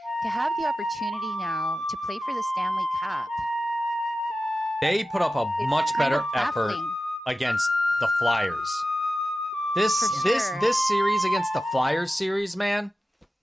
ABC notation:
X:1
M:3/4
L:1/16
Q:1/4=57
K:Bb
V:1 name="Flute"
b4 d'4 c'4 | b4 a2 g a b3 d' | e'3 z f'4 e'4 | d'4 c'3 a b2 z2 |]